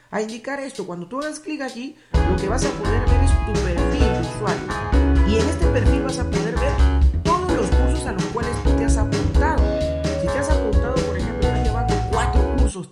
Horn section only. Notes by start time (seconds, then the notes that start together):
2.14 C#4 E4 G#4
2.38 B3 D#4 F#4
2.61 B3 C#4 E4
2.82 B3 D#4 F#4
3.06 C#4 E4 G#4
3.98 D#4 F#4 A4
4.22 C#4 E4 G#4
4.45 B3 D#4 F#4
4.69 C#4 E4 G#4
4.92 B3 D#4 F#4
5.15 B3 C#4 E4